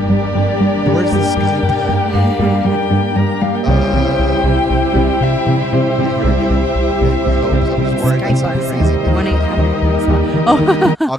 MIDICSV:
0, 0, Header, 1, 8, 480
1, 0, Start_track
1, 0, Tempo, 512821
1, 1044, Time_signature, 5, 2, 24, 8
1, 10257, End_track
2, 0, Start_track
2, 0, Title_t, "Violin"
2, 0, Program_c, 0, 40
2, 91, Note_on_c, 0, 74, 70
2, 1028, Note_off_c, 0, 74, 0
2, 1040, Note_on_c, 0, 79, 74
2, 2004, Note_on_c, 0, 77, 66
2, 2018, Note_off_c, 0, 79, 0
2, 2481, Note_on_c, 0, 79, 78
2, 2495, Note_off_c, 0, 77, 0
2, 2957, Note_on_c, 0, 82, 78
2, 2971, Note_off_c, 0, 79, 0
2, 3195, Note_on_c, 0, 77, 70
2, 3209, Note_off_c, 0, 82, 0
2, 3325, Note_on_c, 0, 79, 59
2, 3339, Note_off_c, 0, 77, 0
2, 3426, Note_off_c, 0, 79, 0
2, 3432, Note_on_c, 0, 79, 88
2, 4891, Note_on_c, 0, 76, 74
2, 4905, Note_off_c, 0, 79, 0
2, 5366, Note_on_c, 0, 72, 64
2, 5380, Note_off_c, 0, 76, 0
2, 5834, Note_off_c, 0, 72, 0
2, 5840, Note_on_c, 0, 76, 68
2, 7724, Note_off_c, 0, 76, 0
2, 8004, Note_on_c, 0, 75, 57
2, 9646, Note_off_c, 0, 75, 0
2, 9694, Note_on_c, 0, 75, 59
2, 10257, Note_off_c, 0, 75, 0
2, 10257, End_track
3, 0, Start_track
3, 0, Title_t, "Violin section"
3, 0, Program_c, 1, 48
3, 0, Note_on_c, 1, 67, 46
3, 0, Note_on_c, 1, 70, 47
3, 3410, Note_off_c, 1, 67, 0
3, 3410, Note_off_c, 1, 70, 0
3, 3440, Note_on_c, 1, 67, 55
3, 3441, Note_on_c, 1, 72, 53
3, 8017, Note_off_c, 1, 67, 0
3, 8258, Note_on_c, 1, 67, 44
3, 9165, Note_off_c, 1, 72, 0
3, 9211, Note_on_c, 1, 70, 43
3, 10257, Note_off_c, 1, 67, 0
3, 10257, Note_off_c, 1, 70, 0
3, 10257, End_track
4, 0, Start_track
4, 0, Title_t, "Analog synth pad"
4, 0, Program_c, 2, 89
4, 0, Note_on_c, 2, 55, 59
4, 0, Note_on_c, 2, 58, 53
4, 0, Note_on_c, 2, 67, 58
4, 0, Note_on_c, 2, 74, 53
4, 3409, Note_off_c, 2, 55, 0
4, 3409, Note_off_c, 2, 58, 0
4, 3409, Note_off_c, 2, 74, 0
4, 3410, Note_off_c, 2, 67, 0
4, 3447, Note_on_c, 2, 76, 62
4, 3449, Note_on_c, 2, 60, 55
4, 3449, Note_on_c, 2, 67, 60
4, 3453, Note_on_c, 2, 55, 58
4, 8209, Note_off_c, 2, 67, 0
4, 8211, Note_off_c, 2, 55, 0
4, 8246, Note_off_c, 2, 60, 0
4, 8246, Note_off_c, 2, 76, 0
4, 8249, Note_on_c, 2, 75, 52
4, 8250, Note_on_c, 2, 70, 54
4, 8251, Note_on_c, 2, 55, 53
4, 8251, Note_on_c, 2, 58, 53
4, 10257, Note_off_c, 2, 55, 0
4, 10257, Note_off_c, 2, 58, 0
4, 10257, Note_off_c, 2, 70, 0
4, 10257, Note_off_c, 2, 75, 0
4, 10257, End_track
5, 0, Start_track
5, 0, Title_t, "Viola section"
5, 0, Program_c, 3, 48
5, 0, Note_on_c, 3, 62, 45
5, 82, Note_on_c, 3, 55, 37
5, 156, Note_off_c, 3, 55, 0
5, 318, Note_on_c, 3, 50, 44
5, 393, Note_off_c, 3, 50, 0
5, 556, Note_on_c, 3, 55, 45
5, 630, Note_off_c, 3, 55, 0
5, 802, Note_on_c, 3, 55, 40
5, 877, Note_off_c, 3, 55, 0
5, 1038, Note_on_c, 3, 55, 54
5, 1264, Note_off_c, 3, 55, 0
5, 1279, Note_on_c, 3, 55, 39
5, 1354, Note_off_c, 3, 55, 0
5, 1759, Note_on_c, 3, 55, 37
5, 1833, Note_off_c, 3, 55, 0
5, 2002, Note_on_c, 3, 55, 41
5, 2077, Note_off_c, 3, 55, 0
5, 2236, Note_on_c, 3, 55, 59
5, 2463, Note_off_c, 3, 55, 0
5, 2482, Note_on_c, 3, 55, 47
5, 2557, Note_off_c, 3, 55, 0
5, 2718, Note_on_c, 3, 50, 47
5, 2793, Note_off_c, 3, 50, 0
5, 2965, Note_on_c, 3, 55, 50
5, 3040, Note_off_c, 3, 55, 0
5, 3195, Note_on_c, 3, 55, 41
5, 3270, Note_off_c, 3, 55, 0
5, 3403, Note_off_c, 3, 62, 0
5, 3433, Note_on_c, 3, 64, 51
5, 3436, Note_on_c, 3, 55, 58
5, 3663, Note_off_c, 3, 55, 0
5, 3682, Note_on_c, 3, 55, 41
5, 3757, Note_off_c, 3, 55, 0
5, 4162, Note_on_c, 3, 55, 45
5, 4237, Note_off_c, 3, 55, 0
5, 4396, Note_on_c, 3, 55, 45
5, 4471, Note_off_c, 3, 55, 0
5, 4634, Note_on_c, 3, 55, 62
5, 4862, Note_off_c, 3, 55, 0
5, 4877, Note_on_c, 3, 55, 44
5, 4952, Note_off_c, 3, 55, 0
5, 5114, Note_on_c, 3, 52, 45
5, 5189, Note_off_c, 3, 52, 0
5, 5358, Note_on_c, 3, 55, 38
5, 5433, Note_off_c, 3, 55, 0
5, 5600, Note_on_c, 3, 55, 38
5, 5675, Note_off_c, 3, 55, 0
5, 5843, Note_on_c, 3, 55, 49
5, 6066, Note_off_c, 3, 55, 0
5, 6080, Note_on_c, 3, 55, 32
5, 6155, Note_off_c, 3, 55, 0
5, 6557, Note_on_c, 3, 55, 35
5, 6632, Note_off_c, 3, 55, 0
5, 6794, Note_on_c, 3, 55, 33
5, 6868, Note_off_c, 3, 55, 0
5, 7044, Note_on_c, 3, 55, 47
5, 7267, Note_off_c, 3, 55, 0
5, 7278, Note_on_c, 3, 55, 41
5, 7353, Note_off_c, 3, 55, 0
5, 7525, Note_on_c, 3, 52, 36
5, 7600, Note_off_c, 3, 52, 0
5, 7757, Note_on_c, 3, 55, 36
5, 7831, Note_off_c, 3, 55, 0
5, 8004, Note_on_c, 3, 55, 34
5, 8051, Note_off_c, 3, 64, 0
5, 8079, Note_off_c, 3, 55, 0
5, 8238, Note_on_c, 3, 63, 42
5, 8239, Note_on_c, 3, 55, 44
5, 8464, Note_off_c, 3, 55, 0
5, 8479, Note_on_c, 3, 55, 31
5, 8554, Note_off_c, 3, 55, 0
5, 8958, Note_on_c, 3, 55, 35
5, 9033, Note_off_c, 3, 55, 0
5, 9196, Note_on_c, 3, 55, 34
5, 9271, Note_off_c, 3, 55, 0
5, 9436, Note_on_c, 3, 55, 51
5, 9663, Note_off_c, 3, 55, 0
5, 9681, Note_on_c, 3, 55, 39
5, 9756, Note_off_c, 3, 55, 0
5, 9911, Note_on_c, 3, 51, 41
5, 9986, Note_off_c, 3, 51, 0
5, 10155, Note_on_c, 3, 55, 41
5, 10230, Note_off_c, 3, 55, 0
5, 10257, Note_off_c, 3, 63, 0
5, 10257, End_track
6, 0, Start_track
6, 0, Title_t, "Cello section"
6, 0, Program_c, 4, 48
6, 79, Note_on_c, 4, 43, 37
6, 154, Note_off_c, 4, 43, 0
6, 321, Note_on_c, 4, 43, 37
6, 396, Note_off_c, 4, 43, 0
6, 564, Note_on_c, 4, 43, 36
6, 639, Note_off_c, 4, 43, 0
6, 801, Note_on_c, 4, 43, 44
6, 876, Note_off_c, 4, 43, 0
6, 1042, Note_on_c, 4, 43, 57
6, 1117, Note_off_c, 4, 43, 0
6, 1278, Note_on_c, 4, 43, 45
6, 1353, Note_off_c, 4, 43, 0
6, 1760, Note_on_c, 4, 43, 42
6, 1835, Note_off_c, 4, 43, 0
6, 1996, Note_on_c, 4, 43, 44
6, 2071, Note_off_c, 4, 43, 0
6, 2238, Note_on_c, 4, 43, 58
6, 2313, Note_off_c, 4, 43, 0
6, 2480, Note_on_c, 4, 43, 44
6, 2555, Note_off_c, 4, 43, 0
6, 2715, Note_on_c, 4, 43, 45
6, 2790, Note_off_c, 4, 43, 0
6, 2958, Note_on_c, 4, 43, 44
6, 3033, Note_off_c, 4, 43, 0
6, 3199, Note_on_c, 4, 43, 49
6, 3274, Note_off_c, 4, 43, 0
6, 3442, Note_on_c, 4, 48, 63
6, 3517, Note_off_c, 4, 48, 0
6, 3686, Note_on_c, 4, 48, 51
6, 3761, Note_off_c, 4, 48, 0
6, 4166, Note_on_c, 4, 48, 43
6, 4241, Note_off_c, 4, 48, 0
6, 4403, Note_on_c, 4, 48, 43
6, 4478, Note_off_c, 4, 48, 0
6, 4642, Note_on_c, 4, 48, 64
6, 4717, Note_off_c, 4, 48, 0
6, 4886, Note_on_c, 4, 48, 43
6, 4961, Note_off_c, 4, 48, 0
6, 5130, Note_on_c, 4, 48, 43
6, 5205, Note_off_c, 4, 48, 0
6, 5367, Note_on_c, 4, 48, 36
6, 5442, Note_off_c, 4, 48, 0
6, 5605, Note_on_c, 4, 48, 39
6, 5680, Note_off_c, 4, 48, 0
6, 5846, Note_on_c, 4, 48, 52
6, 5921, Note_off_c, 4, 48, 0
6, 6084, Note_on_c, 4, 48, 38
6, 6159, Note_off_c, 4, 48, 0
6, 6569, Note_on_c, 4, 48, 35
6, 6644, Note_off_c, 4, 48, 0
6, 6802, Note_on_c, 4, 48, 35
6, 6877, Note_off_c, 4, 48, 0
6, 7037, Note_on_c, 4, 48, 49
6, 7112, Note_off_c, 4, 48, 0
6, 7282, Note_on_c, 4, 48, 31
6, 7357, Note_off_c, 4, 48, 0
6, 7524, Note_on_c, 4, 48, 37
6, 7599, Note_off_c, 4, 48, 0
6, 7767, Note_on_c, 4, 48, 36
6, 7842, Note_off_c, 4, 48, 0
6, 8000, Note_on_c, 4, 48, 35
6, 8075, Note_off_c, 4, 48, 0
6, 8234, Note_on_c, 4, 51, 49
6, 8308, Note_off_c, 4, 51, 0
6, 8479, Note_on_c, 4, 51, 38
6, 8554, Note_off_c, 4, 51, 0
6, 8959, Note_on_c, 4, 51, 37
6, 9034, Note_off_c, 4, 51, 0
6, 9201, Note_on_c, 4, 51, 38
6, 9276, Note_off_c, 4, 51, 0
6, 9442, Note_on_c, 4, 51, 51
6, 9516, Note_off_c, 4, 51, 0
6, 9687, Note_on_c, 4, 51, 37
6, 9762, Note_off_c, 4, 51, 0
6, 9923, Note_on_c, 4, 51, 39
6, 9998, Note_off_c, 4, 51, 0
6, 10156, Note_on_c, 4, 51, 38
6, 10231, Note_off_c, 4, 51, 0
6, 10257, End_track
7, 0, Start_track
7, 0, Title_t, "Analog synth bass"
7, 0, Program_c, 5, 38
7, 91, Note_on_c, 5, 55, 46
7, 233, Note_off_c, 5, 55, 0
7, 333, Note_on_c, 5, 55, 51
7, 474, Note_off_c, 5, 55, 0
7, 568, Note_on_c, 5, 55, 53
7, 711, Note_off_c, 5, 55, 0
7, 807, Note_on_c, 5, 55, 51
7, 950, Note_off_c, 5, 55, 0
7, 1050, Note_on_c, 5, 43, 70
7, 1192, Note_off_c, 5, 43, 0
7, 1282, Note_on_c, 5, 43, 57
7, 1427, Note_off_c, 5, 43, 0
7, 1525, Note_on_c, 5, 43, 57
7, 1668, Note_off_c, 5, 43, 0
7, 1766, Note_on_c, 5, 43, 51
7, 1910, Note_off_c, 5, 43, 0
7, 2010, Note_on_c, 5, 43, 51
7, 2152, Note_off_c, 5, 43, 0
7, 2242, Note_on_c, 5, 43, 69
7, 2386, Note_off_c, 5, 43, 0
7, 2478, Note_on_c, 5, 55, 46
7, 2624, Note_off_c, 5, 55, 0
7, 2719, Note_on_c, 5, 55, 57
7, 2865, Note_off_c, 5, 55, 0
7, 2957, Note_on_c, 5, 55, 51
7, 3103, Note_off_c, 5, 55, 0
7, 3200, Note_on_c, 5, 55, 52
7, 3345, Note_off_c, 5, 55, 0
7, 3440, Note_on_c, 5, 36, 80
7, 3585, Note_off_c, 5, 36, 0
7, 3675, Note_on_c, 5, 36, 53
7, 3821, Note_off_c, 5, 36, 0
7, 3922, Note_on_c, 5, 36, 56
7, 4066, Note_off_c, 5, 36, 0
7, 4152, Note_on_c, 5, 36, 50
7, 4300, Note_off_c, 5, 36, 0
7, 4400, Note_on_c, 5, 36, 53
7, 4545, Note_off_c, 5, 36, 0
7, 4633, Note_on_c, 5, 36, 75
7, 4780, Note_off_c, 5, 36, 0
7, 4875, Note_on_c, 5, 48, 46
7, 5022, Note_off_c, 5, 48, 0
7, 5116, Note_on_c, 5, 48, 55
7, 5263, Note_off_c, 5, 48, 0
7, 5360, Note_on_c, 5, 48, 53
7, 5505, Note_off_c, 5, 48, 0
7, 5602, Note_on_c, 5, 48, 52
7, 5747, Note_off_c, 5, 48, 0
7, 5840, Note_on_c, 5, 36, 71
7, 5985, Note_off_c, 5, 36, 0
7, 6085, Note_on_c, 5, 36, 55
7, 6229, Note_off_c, 5, 36, 0
7, 6319, Note_on_c, 5, 36, 53
7, 6464, Note_off_c, 5, 36, 0
7, 6563, Note_on_c, 5, 36, 51
7, 6707, Note_off_c, 5, 36, 0
7, 6801, Note_on_c, 5, 36, 48
7, 6946, Note_off_c, 5, 36, 0
7, 7033, Note_on_c, 5, 36, 66
7, 7180, Note_off_c, 5, 36, 0
7, 7279, Note_on_c, 5, 48, 43
7, 7425, Note_off_c, 5, 48, 0
7, 7523, Note_on_c, 5, 48, 51
7, 7668, Note_off_c, 5, 48, 0
7, 7765, Note_on_c, 5, 48, 52
7, 7908, Note_off_c, 5, 48, 0
7, 8000, Note_on_c, 5, 48, 52
7, 8145, Note_off_c, 5, 48, 0
7, 8243, Note_on_c, 5, 39, 68
7, 8387, Note_off_c, 5, 39, 0
7, 8483, Note_on_c, 5, 39, 54
7, 8627, Note_off_c, 5, 39, 0
7, 8715, Note_on_c, 5, 39, 54
7, 8862, Note_off_c, 5, 39, 0
7, 8959, Note_on_c, 5, 39, 49
7, 9104, Note_off_c, 5, 39, 0
7, 9196, Note_on_c, 5, 39, 50
7, 9342, Note_off_c, 5, 39, 0
7, 9431, Note_on_c, 5, 39, 67
7, 9579, Note_off_c, 5, 39, 0
7, 9675, Note_on_c, 5, 51, 44
7, 9822, Note_off_c, 5, 51, 0
7, 9914, Note_on_c, 5, 51, 51
7, 10061, Note_off_c, 5, 51, 0
7, 10157, Note_on_c, 5, 51, 48
7, 10257, Note_off_c, 5, 51, 0
7, 10257, End_track
8, 0, Start_track
8, 0, Title_t, "Impact"
8, 0, Program_c, 6, 103
8, 0, Note_on_c, 6, 60, 44
8, 1045, Note_off_c, 6, 60, 0
8, 10257, End_track
0, 0, End_of_file